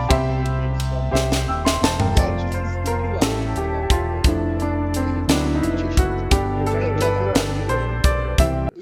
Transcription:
Already playing: G2 D4 F4 G4 B4 D5 F5 A5 B5 D6
0.09 C2 C3 G4 C5 E5, kick, ride
0.46 ride
0.80 ride
1.11 C2 G4 C5 E5, snare
1.32 snare
1.48 D#1 G5 E6
1.65 E5 C6, snare
1.82 E1 C5 A5, snare
2.00 A#4 G5, floor tom
2.16 F1 F3 A3 C4 F4 C5 D5 F5 A5, kick, closed hi-hat
2.52 C5, closed hi-hat
2.86 A#4, closed hi-hat
3.20 A1 G3 C#4 E4 G4 A4 C#5 E5, snare, closed hi-hat
3.55 D#1 G4, closed hi-hat
3.83 G4
3.90 E1 F4, kick, closed hi-hat
4.23 F1 F3 A3 D4 A4 D5, kick, closed hi-hat
4.28 E4
4.60 D4, closed hi-hat
4.94 C4, closed hi-hat
5.28 D2 F#3 B3 C4 D4 E4 F#4 A4 B4, snare, closed hi-hat
5.56 D#4
5.62 F1 E4, closed hi-hat
5.97 F#1 F#4, kick, closed hi-hat
6.30 G1 G3 B3 D4 G4 D5, kick, closed hi-hat
6.66 A4, closed hi-hat
7.01 B4, closed hi-hat
7.35 G1, snare, closed hi-hat
7.69 A#1 C5, closed hi-hat
8.04 B1 D5, kick, closed hi-hat
8.37 C2 E3 G3 C4 C5 E5 G5, kick, closed hi-hat

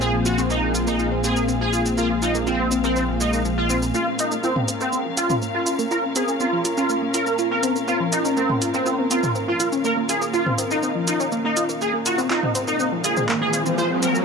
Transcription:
Already playing: A#1 A#3 C4 F4 G#4 F5
0.01 C4 G#4, shaker
0.14 F3
0.25 F4 F#4, shaker
0.38 C4, shaker
0.50 A#3 D#4, shaker
0.63 A#3
0.75 F4, shaker
0.87 A#3 D#4, shaker
0.99 F4, shaker
1.12 C4
1.24 C4 G#4, shaker
1.36 A#4, shaker
1.48 C4, shaker
1.61 F3 G#4
1.73 F4, shaker
1.86 C4, shaker
1.98 A#3 F4, shaker
2.10 A#3
2.22 D#4 F4, shaker
2.35 A#3, shaker
2.47 C4 F4, shaker
2.59 C4
2.71 C4, shaker
2.84 C4 A#4, shaker
2.96 C4, shaker
3.09 F3
3.21 G#3 D#4, shaker
3.33 A#3, shaker
3.45 F3, shaker
3.58 F4
3.70 C4, shaker
3.82 A#3, shaker
3.94 A#3 C#4 F4 C#5, shaker
4.07 A#3
4.15 A#4
4.19 D#4 F4, closed hi-hat, shaker
4.31 A#3, shaker
4.44 C4 F4, shaker
4.56 C4, mid tom
4.68 C4, closed hi-hat, shaker
4.81 C4 A#4, shaker
4.93 C4, shaker
5.05 F3
5.17 F4, closed hi-hat, shaker
5.30 C#4, mid tom, shaker
5.42 A#3, shaker
5.54 A#3 F4
5.66 F4, closed hi-hat, shaker
5.79 A#3, shaker
5.91 F4 A#4, shaker
6.04 C4
6.16 C4 G#4, closed hi-hat, shaker
6.28 A#4, shaker
6.40 C4 F4, shaker
6.53 F3
6.65 F4, closed hi-hat, shaker
6.77 C#4 F4, shaker
6.90 A#3, shaker
7.02 A#3
7.14 F4 A#4, closed hi-hat, shaker
7.27 A#3, shaker
7.39 F4, shaker
7.51 C4 A#4
7.63 C4, closed hi-hat, shaker
7.76 A#4, shaker
7.88 C4 D#4 F4, shaker
8.00 F3
8.12 D#4 F4, closed hi-hat, shaker
8.25 C#4, shaker
8.37 A#3 C4, shaker
8.49 A#3, mid tom
8.61 F4, closed hi-hat, shaker
8.74 A#3 C4, shaker
8.86 F4, shaker
8.99 C4
9.11 C4 F4, closed hi-hat, shaker
9.23 A#4, mid tom, shaker
9.35 C4, shaker
9.48 F3 F4
9.60 F4, closed hi-hat, shaker
9.72 C#4, shaker
9.85 A#3 A#4, shaker
9.97 A#3
10.09 F4 G#4, closed hi-hat, shaker
10.22 A#3, shaker
10.34 F4, shaker
10.46 C4, mid tom
10.58 C4, closed hi-hat, shaker
10.71 D#4 A#4, shaker
10.83 C4, shaker
10.95 F3
11.07 D#4 F4, closed hi-hat, shaker
11.20 C#4, shaker
11.32 A#3, shaker
11.45 A#3 D#4
11.57 F4, closed hi-hat, shaker
11.69 A#3, shaker
11.81 A#2 A#3 F4 G#4, riser, shaker
11.94 A#3
12.06 F4 F#4, closed hi-hat, shaker
12.18 C4, shaker
12.22 C4
12.30 D#4 F4, clap, shaker
12.43 C4, mid tom
12.55 C4, closed hi-hat, shaker
12.68 D#4 A#4, shaker
12.80 C4, shaker
12.92 F3
13.04 F4 G#4, closed hi-hat, shaker
13.14 C4 G#4, mid tom, shaker
13.29 A#3, clap, shaker
13.41 A#3 G#4
13.53 F4, closed hi-hat, shaker
13.66 C4, shaker
13.78 F4 C5, shaker
13.91 C4
14.03 C4 A#4, closed hi-hat, shaker
14.15 A#4, shaker

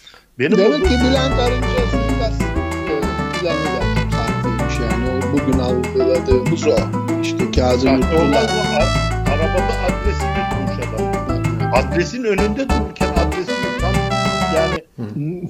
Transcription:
0.53 D5
0.84 D2 F#5, high bongo, high conga, high timbale, claves, maracas
1.00 F#3 F#4 A4, high conga, maracas
1.15 D3 D4 D5 E5, high bongo, high conga, high timbale, low timbale, maracas
1.31 A1 F#3 F#4 A4, maracas
1.46 D5, high bongo, high conga, high timbale, claves, maracas
1.62 F#3 F#4 A4 D5, high conga, high timbale, maracas
1.77 A1, high bongo, low bongo, high conga, high timbale, low timbale, claves, maracas
1.93 C#3 C#4 C#5, high conga, maracas
2.08 C#3 C#4 C#5, high bongo, high timbale, maracas
2.24 high bongo, high conga
2.40 E3 E4 G4 B4, high bongo, high conga, high timbale, low timbale, claves, maracas
2.55 E2 E3 E4 G4 C#5, high bongo, maracas
2.71 high bongo, high conga, high timbale, maracas
2.87 E2 E3 E4 G4, high bongo, high conga, high timbale, claves
3.01 D2 A4, high bongo, low bongo, high conga, low timbale, maracas
3.18 D3 D4 D5, high conga, maracas
3.33 D5, high bongo, high conga, high timbale, claves, maracas
3.48 D3 D4 C#5 D5, high conga
3.65 F#3 F#4 F#5, high bongo, high conga, high timbale, low timbale, maracas
3.80 A1 A3 A4 B4 A5, maracas
3.96 B4, high bongo, high conga, low conga, high timbale, claves, maracas
4.12 D4 A4 D5 D6, high conga, low conga, high timbale, maracas
4.27 B1, high bongo, low bongo, high conga, high timbale, low timbale, claves, maracas
4.43 B3 A4 B4 B5, high conga, maracas
4.59 D3 D4 F#4 D5, high bongo, high conga, high timbale, maracas
4.75 F#4, high bongo, high conga, maracas
4.90 F#3 F#4 F#5, high bongo, high conga, high timbale, low timbale, claves, maracas
5.06 F#2, high bongo, maracas
5.21 B3 B4 B5, high bongo, high conga, high timbale, maracas
5.37 F#2 D3 D4 D5, high bongo, high conga, high timbale, claves, maracas
5.52 E2, high bongo, low bongo, high conga, low timbale, maracas
5.68 G#3 G#4 G#5, high conga, maracas
5.84 high bongo, high conga, high timbale, claves, maracas
5.99 E3 E4 E5, high conga
6.15 G#3 G#4 G#5, high bongo, high conga, high timbale, low timbale, maracas
6.31 G#2 B3 B4 B5, maracas
6.46 high bongo, high conga, low conga, high timbale, claves, maracas
6.62 E4 E5 E6, high conga, high timbale
6.77 A2, high bongo, low bongo, high conga, high timbale, low timbale, claves, maracas
6.93 B3 B4 B5, high conga, maracas
7.08 E3 E4 E5, high bongo, high conga, high timbale, maracas
7.24 high bongo, high conga, maracas
7.39 A3 A4 A5, high bongo, high conga, high timbale, low timbale, claves, maracas
7.55 E2, high bongo, maracas
7.70 B3 B4 B5, high bongo, high conga, high timbale, maracas
7.86 E2 E3 E4 E5, high bongo, high conga, high timbale, claves
8.02 D2 E5, low bongo, high conga, low timbale, maracas
8.17 A3 A4 A5, low bongo, high conga, maracas
8.33 F#5, high bongo, high conga, high timbale, claves, maracas
8.48 F#3 F#4 F#5, high conga
8.64 A3 A4 A5, high bongo, high conga, high timbale, low timbale, maracas
8.79 A1 D4 D5 E5 D6, maracas
8.95 high bongo, high conga, low conga, high timbale, claves, maracas
9.11 F#4 F#5 F#6, high conga, high timbale, maracas
9.26 G1 D5, high bongo, low bongo, high conga, high timbale, low timbale, claves, maracas
9.42 G4 G5 G6, high conga, maracas
9.57 G3 G4 B4 G5, high bongo, high timbale, maracas
9.73 high bongo, high conga, maracas
9.88 D4 A4 D5 D6, high bongo, high conga, high timbale, low timbale, claves, maracas
10.04 D2, high bongo, maracas
10.20 G4 D5 G5 G6, high bongo, high conga, high timbale, maracas
10.35 B1 G3 G4 G5, high bongo, high conga, high timbale, claves
10.51 A1, high bongo, low bongo, high conga, low timbale, maracas
10.67 D4 D5 D6, high conga, maracas
10.82 high bongo, high conga, high timbale, claves, maracas
10.98 G3 G4 G5, high conga, maracas
11.13 D4 D5 D6, high bongo, high conga, high timbale, low timbale, maracas
11.29 A1 E4 E5 E6, maracas
11.44 high bongo, high conga, low conga, high timbale, claves, maracas
11.60 G4 G5 G6, high conga, low conga, high timbale
11.75 D2, high bongo, low bongo, high conga, high timbale, low timbale, claves, maracas
11.91 D4 D5 D6, high conga, maracas
12.38 D2 A4 D5 F#5, low bongo, high conga, high timbale, claves, maracas
12.69 D2 A4 D5 F#5, low bongo, high conga, high timbale, claves, maracas
13.00 D2 A4 D5 F#5, low bongo, high conga, high timbale, claves, maracas
13.16 D2 A4 D5 F#5, low bongo, high conga, high timbale, claves, maracas
13.32 G4, high bongo, high conga, high timbale, claves, maracas
13.47 B3 B4 D5, high bongo, high conga, maracas
13.63 B3 B4 D5, high bongo, high conga, high timbale, low timbale, maracas
13.78 B1 D5, high bongo, high conga, maracas
13.94 G3 G4 G5, high bongo, high conga, low conga, high timbale, claves, maracas
14.10 G3 G4 E5 G5, high bongo, high conga, maracas
14.25 D2, high bongo, low bongo, high conga, high timbale, low timbale, claves, maracas
14.40 F#3 F#4 F#5, high conga, high timbale, maracas
14.56 F#3 F#4 D5 F#5, high bongo, high conga, maracas
14.72 A3 A4 C#5, high conga, high timbale, maracas

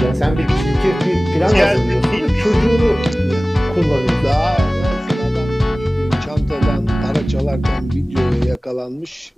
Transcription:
Already playing: C#2 F#3 A3 C#4 F#4
0.00 C#4 F#4
0.11 muted clean electric guitar stroke
0.22 B1, muted clean electric guitar stroke, kick, closed hi-hat
0.36 A3 C#4 F#4
0.47 B1 B2 D3 B3 D4 F#4 G#4, kick, closed hi-hat
0.62 muted clean electric guitar stroke
0.73 B2 B3 D4 F#4, kick, closed hi-hat
0.88 B3 D4 F#4
0.99 A4, muted clean electric guitar stroke, snare, closed hi-hat
1.14 F2
1.25 muted clean electric guitar stroke, closed hi-hat
1.40 muted clean electric guitar stroke
1.51 B2 B3 D4 F#4 A4, kick, closed hi-hat
1.65 muted clean electric guitar stroke
1.77 B1, muted clean electric guitar stroke, closed hi-hat
2.02 B2 B3 D4 F#4, snare, closed hi-hat
2.16 muted clean electric guitar stroke, muted fingered electric bass stroke
2.28 F#2 B4, muted clean electric guitar stroke, kick, closed hi-hat
2.41 B3 D4 F#4, muted fingered electric bass stroke
2.53 D2 B2 F#3 B3 D4 F#4 A4 B4, kick, closed hi-hat
2.67 muted clean electric guitar stroke
2.78 B2 B3 D4 F#4, kick, closed hi-hat
2.92 B3 D4 F#4
3.05 snare, closed hi-hat
3.19 F#2
3.30 A4, muted clean electric guitar stroke, closed hi-hat
3.44 muted clean electric guitar stroke
3.55 B2 B3 D4 F#4, kick, closed hi-hat
3.81 G#1 B4, muted clean electric guitar stroke, closed hi-hat
4.06 B1 B2 B3 D4 F#4 B4, snare, closed hi-hat
4.21 G#1, muted clean electric guitar stroke
4.32 D5, muted clean electric guitar stroke, kick, closed hi-hat
4.46 B3 D4 F#4
4.58 F#1 F#3 A3 C#4 F#4 C#5, kick, closed hi-hat
4.71 muted clean electric guitar stroke
4.83 F#3 A3 C#4 F#4, kick, closed hi-hat
4.92 C#5
4.97 A3 C#4 F#4
5.08 A4, muted clean electric guitar stroke, snare, closed hi-hat
5.23 B1
5.34 muted clean electric guitar stroke, closed hi-hat
5.49 muted clean electric guitar stroke
5.60 F#3 A3 C#4 F#4, kick, closed hi-hat
5.75 muted clean electric guitar stroke
5.85 F#1, muted clean electric guitar stroke, closed hi-hat
6.10 F#3 A3 C#4 F#4, snare, closed hi-hat
6.25 muted clean electric guitar stroke, muted fingered electric bass stroke
6.36 C#2, muted clean electric guitar stroke, kick, closed hi-hat
6.50 A3 C#4 F#4, muted fingered electric bass stroke
6.61 A1 F#3 A3 C#4 F4 F#4, kick, closed hi-hat
6.87 F#3 A3 C#4 F#4, kick, closed hi-hat
7.01 A3 C#4 F#4
7.13 muted clean electric guitar stroke, snare, closed hi-hat
7.27 C#2
7.38 muted clean electric guitar stroke, closed hi-hat
7.53 muted clean electric guitar stroke
7.64 F#3 A3 C#4 F#4, kick, closed hi-hat
7.79 muted clean electric guitar stroke
7.89 F1, muted clean electric guitar stroke, closed hi-hat
8.15 F#1 F#3 A3 C#4 F#4, snare, closed hi-hat
8.30 C#2, muted clean electric guitar stroke, snare
8.41 muted clean electric guitar stroke, closed hi-hat, mid tom

